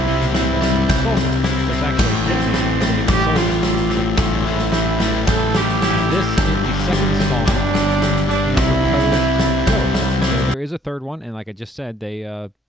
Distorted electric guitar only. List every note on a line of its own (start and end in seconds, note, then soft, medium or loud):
0.06 0.32 C3 medium
0.06 0.34 G3 medium
0.06 0.35 C4 medium
0.33 0.60 C3 medium
0.33 0.61 G3 medium
0.33 0.62 C4 medium
0.61 0.87 C3 medium
0.61 0.89 G3 medium
0.61 0.89 C4 loud
0.88 1.15 C3 medium
0.88 1.16 G3 medium
0.88 1.17 C4 loud
1.16 1.42 C3 medium
1.16 1.43 G3 medium
1.16 1.44 C4 medium
1.43 1.69 C3 medium
1.43 1.70 G3 medium
1.43 1.71 C4 medium
1.70 1.96 C3 medium
1.70 1.98 G3 medium
1.70 1.98 C4 medium
1.98 2.25 A2 medium
1.98 2.25 E3 medium
1.98 2.26 A3 medium
2.25 2.52 A2 medium
2.25 2.53 E3 medium
2.25 2.54 A3 medium
2.53 2.80 A2 medium
2.53 2.81 E3 medium
2.53 2.82 A3 medium
2.81 3.07 A2 medium
2.81 3.07 E3 medium
2.81 3.08 A3 medium
3.08 3.35 A2 medium
3.08 3.35 E3 loud
3.08 3.36 A3 loud
3.36 3.62 A2 medium
3.36 3.63 E3 medium
3.36 3.63 A3 medium
3.63 3.89 A2 medium
3.63 3.90 E3 medium
3.63 3.91 A3 medium
3.90 4.16 A2 medium
3.90 4.17 E3 medium
3.90 4.18 A3 medium
4.17 4.43 A2 medium
4.17 4.44 E3 medium
4.17 4.45 A3 medium
4.45 4.71 A2 medium
4.45 4.72 E3 medium
4.45 4.72 A3 medium
4.72 4.98 A2 medium
4.72 4.99 E3 medium
4.72 5.00 A3 medium
5.00 5.26 A2 medium
5.00 5.27 E3 medium
5.00 5.28 A3 medium
5.27 5.53 A2 loud
5.27 5.54 E3 loud
5.27 5.55 A3 loud
5.54 5.81 A2 medium
5.54 5.82 E3 medium
5.54 5.82 A3 medium
5.82 6.08 A2 medium
5.82 6.09 E3 medium
5.82 6.09 A3 medium
6.09 6.35 A2 medium
6.09 6.36 E3 medium
6.09 6.36 A3 medium
6.37 6.63 G2 medium
6.37 6.64 D3 medium
6.37 6.65 G3 medium
6.65 6.90 G2 medium
6.65 6.91 D3 medium
6.65 6.92 G3 medium
6.91 7.17 G2 medium
6.91 7.18 D3 medium
6.91 7.20 G3 medium
7.18 7.45 G2 medium
7.18 7.46 D3 medium
7.18 7.47 G3 loud
7.46 7.73 G2 medium
7.46 7.74 D3 loud
7.46 7.75 G3 loud
7.74 8.00 G2 medium
7.74 8.01 D3 medium
7.74 8.02 G3 medium
8.01 8.28 G2 medium
8.01 8.29 D3 medium
8.01 8.30 G3 medium
8.29 8.55 G2 medium
8.29 8.55 D3 medium
8.29 8.57 G3 medium
8.57 8.82 C3 medium
8.57 8.83 G3 medium
8.57 8.84 C4 loud
8.84 9.10 C3 medium
8.84 9.11 G3 medium
8.84 9.12 C4 medium
9.11 9.38 C3 medium
9.11 9.38 G3 medium
9.11 9.39 C4 medium
9.39 9.65 C3 medium
9.39 9.66 G3 medium
9.39 9.66 C4 medium
9.66 9.93 C3 medium
9.66 9.94 G3 loud
9.66 9.94 C4 loud
9.94 10.21 C3 medium
9.94 10.22 G3 medium
9.94 10.22 C4 medium
10.22 10.48 C3 medium
10.22 10.48 G3 medium
10.22 10.49 C4 medium
10.49 10.54 C3 medium
10.49 10.54 G3 medium
10.49 10.54 C4 medium